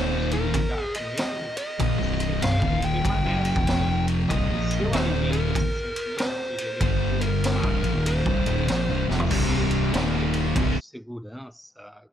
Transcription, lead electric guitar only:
Already playing: C5
0.33 A#4
0.82 G#4
0.96 D#5
1.58 D#5
2.43 F5
2.84 G5
4.29 D#5
4.93 C5
5.32 A#4
6.18 C5
6.81 C5
7.22 A#4
8.07 C5

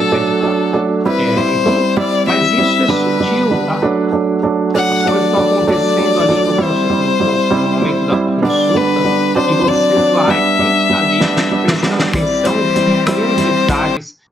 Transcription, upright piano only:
0.12 F#3 A3 D4
0.42 F#3 A3 D4
0.73 F#3 A3 D4
1.05 G3 C4 E4
1.36 G3 C4 E4
1.66 G3 C4 E4
1.97 G3 C4 E4
2.27 G3 C4 E4
2.58 G3 C4 E4
2.88 D3 G3 B3 D4
3.20 D3 G3 B3 D4
3.51 D3 G3 B3 D4
3.82 F#3 A3 D4
4.12 F#3 A3 D4
4.43 F#3 A3 D4
4.74 F#3 A3 D4
5.05 F#3 A3 D4
5.37 F#3 A3 D4
5.67 F#3 A3 D4
5.98 F#3 A3 D4
6.29 F#3 A3 D4
6.58 G3 C4 E4
6.89 G3 C4 E4
7.20 G3 C4 E4
7.51 G3 C4 E4
7.81 G3 C4 E4
8.12 G3 C4 E4
8.42 D3 G3 B3 D4
8.74 D3 G3 B3 D4
9.04 D3 G3 B3 D4
9.35 F#3 C4 D4
9.67 F#3 C4 D4
9.96 F#3 C4 D4
10.28 G3 B3 D4
10.59 G3 B3 D4
10.89 G3 B3 D4
11.20 G3 B3 D4
11.51 G3 B3 D4
11.83 G3 B3 D4
12.14 G3 C4 E4
12.45 G3 C4 E4
12.75 G3 C4 E4
13.07 G3 C4 E4
13.37 G3 C4 E4
13.68 G3 C4 E4

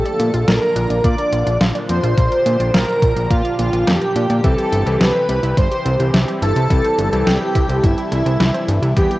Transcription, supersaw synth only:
Already playing: A4
0.47 A#4
1.04 D5
1.89 C5
2.74 A#4
3.31 F4
3.59 F4
3.88 G4
4.44 A4
5.01 B4
5.57 C5
6.42 A4
7.27 G4
7.84 E4
8.12 E4
8.97 G4

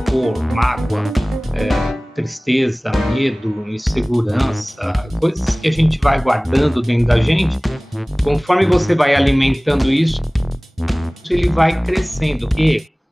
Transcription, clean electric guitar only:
0.23 D4
0.35 muted clean electric guitar stroke
0.50 C4
0.77 B3
0.89 muted clean electric guitar stroke
1.05 D4
1.32 C4
1.44 muted clean electric guitar stroke
1.59 B3

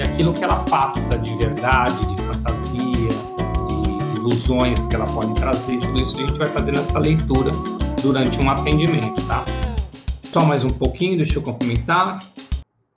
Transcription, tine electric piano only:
0.04 C4 E4
0.19 F#3 A3 C4 E4
0.95 F#3 A3 C4 C#4
1.03 D4
2.47 C4 F#4
2.62 F#3 A3 C4 F#4
3.38 F#3 A3 C4 E4
4.90 C4 F#4
5.06 F#3 A3 C4 D4
5.82 F#3 A3 C4 E4
7.33 C4 D4
7.49 F#3 A3 C4 E4
8.24 F#3 A3 C4 D4

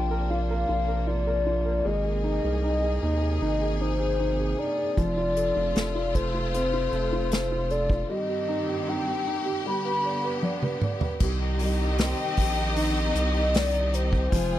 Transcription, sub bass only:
Already playing: A#1
0.69 A#1
1.85 G#1
2.44 C2
3.03 D#2
3.41 G#1
4.97 F1
5.56 F1
5.75 F1
6.92 F1
11.20 C2
12.38 A#1
13.15 C2
14.32 F1

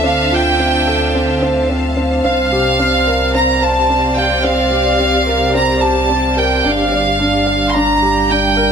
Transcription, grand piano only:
Already playing: C4 F4 A4 C5 D5
0.04 C4
0.32 F4
0.59 C4
0.87 A4
1.14 C4
1.42 C4
1.69 C4
1.97 C4
2.24 C4
2.52 G4
2.79 C4
3.07 A#4
3.34 C4
3.62 C5
3.89 C4
4.17 F5
4.44 C4
4.71 G4
4.99 C4
5.27 A#4
5.54 C4
5.82 G4
6.09 C4
6.37 A#4
6.64 D4
6.92 D5
7.19 D4
7.47 F5
7.75 D4
8.02 G4
8.30 D4
8.57 A#4

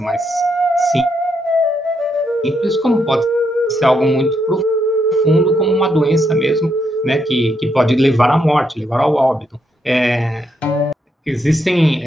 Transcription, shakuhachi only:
0.02 F5
1.45 E5
1.63 D5
1.83 E5
1.98 D5
2.13 D5
2.26 A#4
2.41 A4
2.53 A#4
2.67 A4
2.85 A#4
3.67 A4
10.65 C#5
10.77 D5

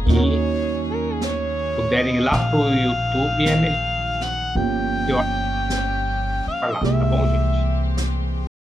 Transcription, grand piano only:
Already playing: G#4 A#5
0.05 A#3 C#4 D#4
0.10 F#4
4.55 A#3 C#4 F4 G4
6.82 G#3 A#3 E4 G4

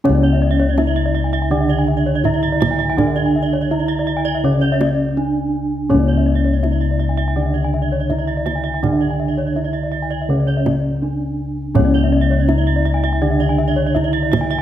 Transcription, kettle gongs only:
0.04 C#4
0.09 C#2
0.78 D4
2.25 D4
2.98 D4
3.71 D4
4.43 C#3
5.17 D4
5.89 C#4
5.95 C#2
6.63 D4
8.09 D4
8.83 D4
9.55 D4
10.29 C#3
11.03 D4
11.75 C#4
11.80 C#2
12.48 D4
13.94 D4

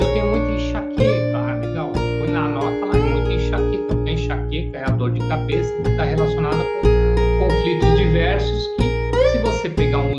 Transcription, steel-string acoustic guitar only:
Already playing: G#4
0.00 A#2 C#5
0.34 D4
0.97 A#2 D5
1.63 F4
1.94 A#2 A#4
2.27 D4
2.61 G#4
2.92 A#2 A#4
3.25 G#4
3.58 G#4
3.89 A#2
4.26 G#4
4.86 A#2
5.20 A#4
5.52 G#4
5.84 A#2 G#4
6.18 G#4
6.52 A#4
6.83 A#2 G#4
7.17 A#4
7.50 A#4
7.80 A#2 G4
7.93 G#4
8.78 A#2 A#4
9.13 D5
9.45 A#4
9.77 A#2 G#4

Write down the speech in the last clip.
eu tenho muita enxaqueca. Ah, legal. Você põe na nota lá, é muita enxaqueca, porque a enxaqueca é a dor de cabeça que está relacionada com conflitos diversos que, se você pegar um